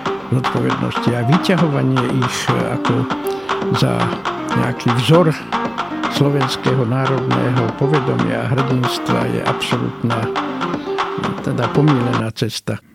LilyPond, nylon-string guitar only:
\new Staff \with { instrumentName = "Nylon-string guitar" } { \time 4/4 \key c \minor \tempo 4 = 118 g'16 c''16 r8 c'16 r8 bes16 c''16 f'16 ees'16 r16 g'16 c''16 r8 | g16 r8 f16 g'16 d'16 c'16 r16 d'16 g'16 r8 g16 r8 f16 | c''16 f'16 ees'16 bes16 g'16 c''16 r8 c'16 r8 bes16 c''16 f'16 ees'16 bes16 | d'16 g'16 r8 g16 r8 f16 g'16 d'16 c'16 f16 d'16 g'16 r8 |
c'16 r8 bes16 c''16 f'16 ees'16 bes16 g'16 c''16 r8 c'16 r8 bes16 | g'16 d'16 c'16 f16 d'16 g'16 r8 g16 r8 f16 g'16 d'16 c'16 f16 | }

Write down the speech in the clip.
zodpovednosti a vyťahovanie ich ako za nejaký vzor slovenského národného povedomia a hrdinstva je absolútna teda pomílená cesta.